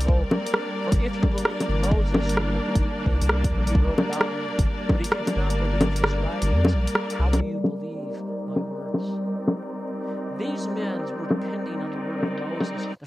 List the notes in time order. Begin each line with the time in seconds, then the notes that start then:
Already playing: G3 C4 A#4 D5
0.00 closed hi-hat
0.08 C2, kick
0.26 A#3
0.31 low bongo
0.47 closed hi-hat
0.54 D4, cross-stick
0.92 G1, kick, closed hi-hat
1.23 kick, low bongo
1.38 closed hi-hat
1.45 cross-stick
1.60 closed hi-hat, low bongo
1.69 G1
1.83 closed hi-hat
1.91 kick
2.14 low bongo
2.29 closed hi-hat
2.37 cross-stick
2.75 G1, kick, closed hi-hat
3.06 C2, kick
3.21 C2, closed hi-hat
3.29 cross-stick
3.44 kick, closed hi-hat
3.53 A#1
3.67 closed hi-hat
3.75 C2, kick
3.98 low bongo
4.13 closed hi-hat
4.21 cross-stick
4.58 G1, kick, closed hi-hat
4.89 kick, low bongo
5.04 closed hi-hat
5.12 cross-stick
5.27 closed hi-hat, low bongo
5.36 G1
5.50 closed hi-hat
5.81 closed hi-hat, low bongo
5.96 closed hi-hat
6.04 cross-stick
6.42 G1, closed hi-hat
6.50 F2
6.65 low bongo
6.73 A#1
6.87 closed hi-hat
6.95 cross-stick
7.10 closed hi-hat
7.19 C2
7.33 closed hi-hat, low bongo
7.64 low bongo
7.79 closed hi-hat
7.88 C4
7.98 D#4
8.25 closed hi-hat
8.56 low bongo
8.71 closed hi-hat
8.94 closed hi-hat, low bongo
9.17 closed hi-hat
9.48 low bongo
9.62 closed hi-hat
10.08 closed hi-hat
10.54 closed hi-hat
10.77 closed hi-hat
11.00 closed hi-hat
11.31 low bongo
11.46 closed hi-hat
11.92 closed hi-hat
12.23 low bongo
12.38 closed hi-hat
12.60 closed hi-hat, low bongo
12.83 closed hi-hat